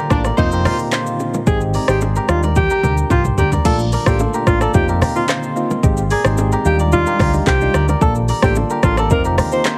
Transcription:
Already playing: ambient pad A#2 D3 F4 A4, kora C5 D5
0.00 kora G4 A#4
0.10 fingered electric bass A1, synth keys A3 A#3 D4 F4, horn section D4 D5, alto saxophone D4, kick, cross-stick, shaker
0.25 kora A#4 D5, cross-stick, shaker
0.37 fingered electric bass F1, ambient pad D#3 C4, synth keys A#3 C4 D#4 F4, horn section C4 C5, alto saxophone D#4, kick, low conga, shaker
0.52 kora G4 A#4, shaker
0.65 alto saxophone F4, kora G4 A#4, cross-stick, open hi-hat, low bongo, low conga, shaker
0.79 shaker
0.92 kora F4 C5, cross-stick, clap, high bongo, shaker
1.06 shaker
1.20 high bongo, shaker
1.34 low bongo, shaker
1.47 fingered electric bass G#1, synth keys G#3 C4 D#4 G4, ambient pad G#3 C4 G4, alto saxophone G#4, kick, low conga, shaker
1.61 shaker
1.74 kora A#4 D5, open hi-hat, shaker
1.88 fingered electric bass G#1, synth keys G#3 C4 D#4 G4, alto saxophone G4, kora G#4 C5, cross-stick, shaker
2.01 high bongo, shaker
2.16 kora G4 A#4, shaker
2.28 fingered electric bass D#2, ambient pad D#3 G3 D4 F4, synth keys G3 D4 D#4 F4, alto saxophone F4, cross-stick, shaker
2.43 kora A#4 D5, low bongo, shaker
2.56 alto saxophone G4, kick, high tom, low conga, shaker
2.70 kora G4 A#4, shaker
2.83 fingered electric bass D2, kora G4 A#4, mid tom, low bongo, low conga, shaker
2.97 shaker
3.10 fingered electric bass C2, alto saxophone F4, kora G4 C5, kick, mid tom, high bongo, shaker
3.25 mid tom, shaker
3.38 fingered electric bass D2, alto saxophone G4, kora A#4 D5, floor tom, high bongo, shaker
3.52 kora A#4 D5, floor tom, low bongo, shaker
3.65 fingered electric bass A#1, ambient pad A#2 D3 F4 A4, synth keys A3 A#3 D4 F4, alto saxophone A4, kick, crash, low conga, shaker
3.79 shaker
3.92 kora A#4 D5, open hi-hat, shaker
4.06 fingered electric bass A1, synth keys A3 A#3 D4 F4, alto saxophone G4, kora A4 C5, kick, cross-stick, shaker
4.19 high bongo, shaker
4.34 kora G4 A#4, shaker
4.47 fingered electric bass A1, synth keys A3 A#3 D4 F4, alto saxophone F4, kick, cross-stick, shaker
4.61 alto saxophone A4, kora A#4 D5, cross-stick, shaker
4.74 fingered electric bass F1, ambient pad D#3 C4, synth keys A#3 C4 D#4 F4, alto saxophone G4, kick, low conga, shaker
4.88 kora G4 A#4, shaker
5.02 kora G4 A#4, cross-stick, open hi-hat, low bongo, low conga, shaker
5.15 synth keys A#3 C4 D#4 F4, alto saxophone F4, shaker
5.29 kora F4 C5, cross-stick, clap, high bongo, shaker
5.43 shaker
5.56 synth keys A#3 C4 D#4 F4, shaker
5.71 low bongo, shaker
5.83 fingered electric bass G#1, synth keys G#3 C4 D#4 G4, ambient pad G#3 G4, kick, low conga, shaker
5.97 shaker
6.10 alto saxophone G#4, kora A#4 D5, open hi-hat, shaker
6.25 fingered electric bass G#1, synth keys G#3 C4 D#4 G4, kora G#4 C5, cross-stick, shaker
6.38 high bongo, shaker
6.52 kora G4 A#4, shaker
6.65 fingered electric bass D#2, synth keys G3 D4 D#4 F4, ambient pad G3 F4 D5, alto saxophone G4, shaker
6.79 kora A#4 D5, shaker
6.92 synth keys G3 D4 D#4 F4, alto saxophone F4, low conga, shaker
7.06 kora G4 A#4, shaker
7.19 fingered electric bass D2, kora G4 A#4, kick, cross-stick, open hi-hat, low bongo, low conga, shaker
7.34 synth keys G3 D4 D#4 F4, shaker
7.47 fingered electric bass C2, alto saxophone G4, kora G4 C5, kick, clap, high bongo, shaker
7.61 synth keys G3 D4 D#4 F4, shaker
7.74 fingered electric bass D2, kora A#4 D5, cross-stick, shaker
7.88 kora A#4 D5, low bongo, shaker
8.01 fingered electric bass A#1, ambient pad D3 A#3 A4, synth keys A#3 D4 F4 A4, alto saxophone A4, kick, low conga, shaker
8.15 shaker
8.28 kora A#4 D5, open hi-hat, shaker
8.42 fingered electric bass A1, synth keys A#3 D4 F4 A4, alto saxophone G4, kora A4 C5, kick, cross-stick, shaker
8.56 high bongo, shaker
8.70 kora G4 A#4, shaker
8.83 fingered electric bass A1, synth keys A#3 D4 F4 A4, alto saxophone F4, kick, cross-stick, shaker
8.97 alto saxophone A4, kora A#4 D5, cross-stick, shaker
9.10 fingered electric bass F1, ambient pad D#3 C4, synth keys C4 D#4 F4 A#4, alto saxophone A#4, kick, low conga, shaker
9.25 kora G4 A#4, shaker
9.38 kora G4 A#4, cross-stick, open hi-hat, low bongo, low conga, shaker
9.52 synth keys C4 D#4 F4 A#4, alto saxophone C5, shaker
9.65 kora F4 C5, cross-stick, clap, high bongo, shaker

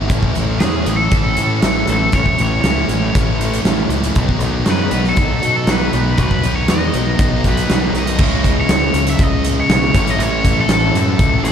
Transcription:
Already playing: distorted electric guitar E3 E4
0.10 fingered electric bass A1, distorted electric guitar A2 E3 A3 C#4 E4, kick, closed hi-hat
0.23 kick
0.34 fingered electric bass A1, distorted electric guitar A3 C#4 E4, closed hi-hat
0.59 fingered electric bass E2, distorted electric guitar E3 A3 C#4 E4, overdriven electric guitar G#4, snare, closed hi-hat
0.85 fingered electric bass A1, distorted electric guitar A2 E3 A3 C#4 E4, closed hi-hat
0.97 overdriven electric guitar A4
1.11 fingered electric bass A1, distorted electric guitar E3 A3 C#4 E4, kick, closed hi-hat
1.37 fingered electric bass A2, distorted electric guitar A3 C#4 E4, closed hi-hat
1.62 fingered electric bass A1, distorted electric guitar A2 E3 A3 C#4 E4, snare, closed hi-hat
1.88 fingered electric bass A1, distorted electric guitar A3 C#4 E4, overdriven electric guitar A4, closed hi-hat
2.12 fingered electric bass A1, distorted electric guitar A2 E3 A3 C#4, overdriven electric guitar C#5, kick, closed hi-hat
2.17 distorted electric guitar E4
2.26 kick
2.38 fingered electric bass A1, distorted electric guitar C#4 E4, overdriven electric guitar C#5, closed hi-hat
2.43 distorted electric guitar A3
2.64 fingered electric bass C#2, distorted electric guitar E3 A3 C#4 E4, snare, closed hi-hat
2.88 fingered electric bass A1, distorted electric guitar A3 C#4 E4, closed hi-hat
2.92 distorted electric guitar A2 E3
3.15 fingered electric bass A1, distorted electric guitar E3 A3 C#4 E4, kick, closed hi-hat
3.41 distorted electric guitar A3 C#4 E4, closed hi-hat
3.54 closed hi-hat
3.65 fingered electric bass A1, distorted electric guitar A2 E3 A3 C#4 E4, snare, closed hi-hat
3.89 fingered electric bass C#2, distorted electric guitar E4, closed hi-hat
3.94 distorted electric guitar A3 C#4
4.04 closed hi-hat
4.15 fingered electric bass B1, distorted electric guitar B2 D#3 F#3 B3 D#4, kick, closed hi-hat
4.29 kick
4.39 fingered electric bass B1, distorted electric guitar D#4, closed hi-hat
4.44 distorted electric guitar F#3 B3
4.66 fingered electric bass F#2, distorted electric guitar D#3 F#3 B3 D#4, snare, closed hi-hat
4.71 overdriven electric guitar B4
4.91 fingered electric bass B1, distorted electric guitar B2 D#3 F#3 B3 D#4, closed hi-hat
5.04 snare
5.10 overdriven electric guitar A4
5.16 fingered electric bass B1, distorted electric guitar D#3 F#3 B3 D#4, kick, closed hi-hat
5.42 fingered electric bass B2, distorted electric guitar F#3 B3 D#4, closed hi-hat
5.56 overdriven electric guitar A4
5.67 fingered electric bass B1, distorted electric guitar B2 D#3 F#3 B3, overdriven electric guitar B4, snare, closed hi-hat
5.72 distorted electric guitar D#4
5.93 fingered electric bass B1, distorted electric guitar F#3 B3 D#4, closed hi-hat
6.18 fingered electric bass B1, distorted electric guitar B2 D#3 F#3 B3, overdriven electric guitar B4, kick, closed hi-hat
6.22 distorted electric guitar D#4
6.31 kick
6.43 fingered electric bass B1, distorted electric guitar B3 D#4, closed hi-hat
6.47 distorted electric guitar F#3
6.56 overdriven electric guitar C#5
6.68 fingered electric bass E2, distorted electric guitar D#3 F#3 B3, overdriven electric guitar D#5, snare, closed hi-hat
6.73 distorted electric guitar D#4
6.93 fingered electric bass B1, distorted electric guitar B2 D#3 F#3 B3 D#4, closed hi-hat
7.19 fingered electric bass B1, distorted electric guitar D#3 F#3 B3 D#4, kick, closed hi-hat
7.44 distorted electric guitar F#3 B3 D#4, kick, closed hi-hat
7.49 overdriven electric guitar B4
7.57 closed hi-hat
7.69 fingered electric bass B1, distorted electric guitar B2 D#3 F#3 B3 D#4, snare, closed hi-hat
7.93 fingered electric bass B1, distorted electric guitar B3 D#4, closed hi-hat
7.98 distorted electric guitar F#3, overdriven electric guitar D#5
8.07 closed hi-hat
8.18 fingered electric bass C#2, distorted electric guitar C#3 G#3 C#4 E4, kick, crash
8.44 kick, closed hi-hat
8.61 overdriven electric guitar C#5
8.69 fingered electric bass C#2, snare, closed hi-hat
8.94 fingered electric bass C#2, closed hi-hat
9.07 overdriven electric guitar E5, closed hi-hat
9.19 fingered electric bass C#2, kick, closed hi-hat
9.24 overdriven electric guitar D#5
9.44 closed hi-hat
9.60 overdriven electric guitar C#5
9.69 fingered electric bass B1, snare, closed hi-hat
9.95 fingered electric bass A1, distorted electric guitar A2 E3 A3 C#4 E4, kick, closed hi-hat
10.07 overdriven electric guitar D#5, closed hi-hat
10.18 fingered electric bass A1, closed hi-hat
10.22 overdriven electric guitar C#5
10.45 kick, closed hi-hat
10.61 overdriven electric guitar A4
10.68 fingered electric bass A1, snare, closed hi-hat
10.73 overdriven electric guitar A4
10.93 fingered electric bass F#2, closed hi-hat
11.19 fingered electric bass C#2, kick, closed hi-hat
11.43 fingered electric bass A1, overdriven electric guitar A4, closed hi-hat

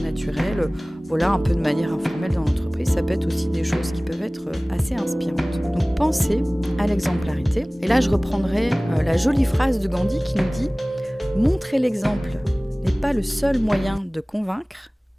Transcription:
Already playing: sub bass E1, tine electric piano E3 G3 B3 D4 F#4
0.21 closed hi-hat, shaker
0.37 sub bass G1, finger snap, snare, closed hi-hat, shaker
0.62 shaker
0.79 closed hi-hat
1.04 shaker
1.19 sub bass A1, tine electric piano G3 A#3 C#4 E4, closed hi-hat, shaker
1.24 tine electric piano A4
1.46 kick, shaker
1.61 tine electric piano G3 A#3 C#4 E4, closed hi-hat
1.66 tine electric piano A4
1.89 shaker
2.03 finger snap, snare, closed hi-hat, shaker
2.30 kick, shaker
2.46 sub bass D#2, kick, closed hi-hat, shaker
2.71 shaker
2.85 sub bass D2, tine electric piano F3 C4 D4 E4, kick, closed hi-hat, shaker
2.90 tine electric piano A4
3.12 shaker
3.30 closed hi-hat, shaker
3.54 closed hi-hat, shaker
3.70 sub bass C2, finger snap, snare, closed hi-hat, shaker
3.96 shaker
4.12 closed hi-hat
4.38 shaker
4.53 sub bass C2, closed hi-hat, shaker
4.79 kick, shaker
4.94 tine electric piano F3 C4 D4 E4
4.98 tine electric piano B4, closed hi-hat
5.22 shaker
5.36 sub bass C2, tine electric piano F4 D5, finger snap, snare, closed hi-hat, shaker
5.63 tine electric piano A4 F5, shaker
5.79 sub bass C2, tine electric piano G4 E5, kick, closed hi-hat, shaker
6.04 tine electric piano E4 C5, shaker
6.18 sub bass B1, tine electric piano F3 B3 C#4, kick, closed hi-hat, shaker
6.23 tine electric piano D4 A4
6.45 shaker
6.62 snare, closed hi-hat, shaker
6.87 closed hi-hat, shaker
7.03 sub bass D2, finger snap, snare, closed hi-hat, shaker
7.28 shaker
7.46 kick, closed hi-hat
7.71 shaker
7.85 sub bass A#1, tine electric piano F3 G#3 C4 D4, closed hi-hat, shaker
7.90 tine electric piano G4
8.12 kick, shaker
8.29 sub bass A#1, tine electric piano D5, closed hi-hat
8.55 tine electric piano C4 G#4, shaker
8.69 sub bass A#2, tine electric piano D4 A#4 F5, finger snap, snare, closed hi-hat, shaker
8.96 tine electric piano E4 C5, kick, shaker
9.12 sub bass A#1, tine electric piano G#5, kick, closed hi-hat, shaker
9.37 tine electric piano F4 D5, kick, shaker
9.52 sub bass A1, tine electric piano A4, kick, closed hi-hat, shaker
9.79 shaker
9.95 tine electric piano B2 C3 G3 C5, closed hi-hat, shaker
10.21 closed hi-hat, shaker
10.36 sub bass G1, finger snap, snare, closed hi-hat, shaker
10.62 shaker
10.79 tine electric piano C5, closed hi-hat, shaker
11.04 shaker
11.20 sub bass G1, tine electric piano A4, closed hi-hat, shaker
11.46 kick, shaker
11.61 closed hi-hat, shaker
11.88 shaker
12.03 sub bass G1, tine electric piano C3 G3 B3, finger snap, snare, closed hi-hat, shaker
12.30 shaker
12.45 sub bass F1, tine electric piano G4, kick, closed hi-hat, shaker
12.71 shaker
12.85 sub bass E1, tine electric piano G3 D4 F#4, kick, closed hi-hat, shaker
13.12 shaker
13.29 closed hi-hat, shaker
13.54 closed hi-hat, shaker
13.70 sub bass G1, finger snap, snare, closed hi-hat, shaker

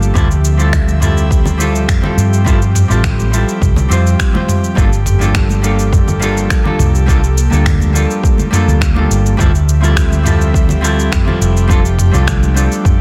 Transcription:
Already playing: fingered electric bass G1, analog synth pad F3 A#3 G4 A4, hollow-body jazz guitar G3 A#3 D4 F4 A4
0.02 cabasa
0.14 fingered electric bass D2, hollow-body jazz guitar G3 C4 E4 F4 A4, analog synth pad C4 E5, kick, mid tom, cabasa
0.31 cabasa
0.45 cabasa
0.57 hollow-body jazz guitar G3 C4 E4 F4 A4, cabasa
0.73 finger snap, kick, low conga, cabasa
0.88 high conga, cabasa
1.00 hollow-body jazz guitar G3 C4 E4 F4, mid tom, cabasa
1.04 hollow-body jazz guitar A4
1.17 cabasa
1.31 kick, cabasa
1.46 low conga, cabasa
1.58 hollow-body jazz guitar G3 C4 E4 F4, cabasa
1.62 hollow-body jazz guitar A4
1.75 cabasa
1.89 finger snap, kick, mid tom, cabasa
2.02 hollow-body jazz guitar G3 C4 E4 F4 A4, low conga
2.17 fingered electric bass G2, cabasa
2.33 cabasa
2.44 hollow-body jazz guitar G3 C4 E4 F4 A4, kick, cabasa
2.62 cabasa
2.75 mid tom, cabasa
2.88 fingered electric bass A1, hollow-body jazz guitar G3 C4 E4 F4 A4, cabasa
3.04 finger snap, kick, low conga, cabasa
3.19 high conga, cabasa
3.31 hollow-body jazz guitar G3 C4 E4 F4 A4, cabasa
3.49 cabasa
3.61 fingered electric bass C2, kick, mid tom, cabasa
3.76 high conga, low conga, cabasa
3.89 fingered electric bass F2, hollow-body jazz guitar G3 C4 E4 F4, cabasa
3.93 hollow-body jazz guitar C5
4.07 cabasa
4.19 finger snap, kick, cabasa
4.32 hollow-body jazz guitar G3 C4 E4 F4, high conga, low conga
4.36 hollow-body jazz guitar C5
4.48 mid tom, cabasa
4.64 cabasa
4.75 fingered electric bass G1, hollow-body jazz guitar G3 A#3 D4 F4 A4, analog synth pad A#3 A4, kick, cabasa
4.93 cabasa
5.06 mid tom, cabasa
5.19 hollow-body jazz guitar G3 A#3 D4 F4, cabasa
5.23 hollow-body jazz guitar A4
5.35 finger snap, kick, low conga, cabasa
5.50 high conga, cabasa
5.62 hollow-body jazz guitar G3 A#3 D4 F4 A4, cabasa
5.79 cabasa
5.93 kick, mid tom, cabasa
6.08 low conga, cabasa
6.19 hollow-body jazz guitar G3 A#3 D4 F4 A4, cabasa
6.37 cabasa
6.50 finger snap, kick, cabasa
6.63 hollow-body jazz guitar G3 A#3 D4 F4 A4, low conga
6.79 fingered electric bass C2, mid tom, cabasa
6.95 cabasa
7.06 hollow-body jazz guitar G3 A#3 D4 F4, kick, cabasa
7.10 hollow-body jazz guitar A4
7.24 cabasa
7.38 cabasa
7.50 fingered electric bass D2, hollow-body jazz guitar G3 A#3 D4 F4 A4, cabasa
7.66 finger snap, kick, mid tom, low conga, cabasa
7.80 high conga, cabasa
7.93 hollow-body jazz guitar G3 A#3 D4 F4 A4, cabasa
8.10 cabasa
8.23 kick, cabasa
8.38 high conga, low conga, cabasa
8.51 hollow-body jazz guitar G3 A#3 D4 F4 A4, mid tom, cabasa
8.67 fingered electric bass D2, cabasa
8.81 finger snap, kick, cabasa
8.94 hollow-body jazz guitar G3 A#3 D4 F4 A4, high conga, low conga
9.10 fingered electric bass G1, cabasa
9.26 cabasa
9.37 fingered electric bass D2, analog synth pad F3 C4 G4 E5, hollow-body jazz guitar G3 C4 E4 F4, kick, mid tom, cabasa
9.41 hollow-body jazz guitar A4
9.55 cabasa
9.69 cabasa
9.81 hollow-body jazz guitar G3 C4 E4 F4 A4, cabasa
9.96 finger snap, kick, low conga, cabasa
10.12 high conga, cabasa
10.23 hollow-body jazz guitar G3 C4 E4 F4 A4, mid tom, cabasa
10.41 cabasa
10.54 kick, cabasa
10.69 low conga, cabasa
10.81 hollow-body jazz guitar G3 C4 E4 F4 A4, cabasa
10.99 cabasa
11.12 finger snap, kick, mid tom, cabasa
11.25 hollow-body jazz guitar G3 C4 E4 F4 A4, low conga
11.41 fingered electric bass F1, cabasa
11.57 cabasa
11.68 hollow-body jazz guitar G3 C4 D4 F4, analog synth pad A3 D4, kick, cabasa
11.72 hollow-body jazz guitar A4
11.85 cabasa
11.99 mid tom, cabasa
12.11 fingered electric bass C2, hollow-body jazz guitar G3 C4 D4 F4 A4, cabasa
12.27 finger snap, kick, low conga, cabasa
12.43 high conga, cabasa
12.54 hollow-body jazz guitar G3 C4 D4 F4 A4, cabasa
12.72 cabasa
12.85 kick, mid tom, cabasa

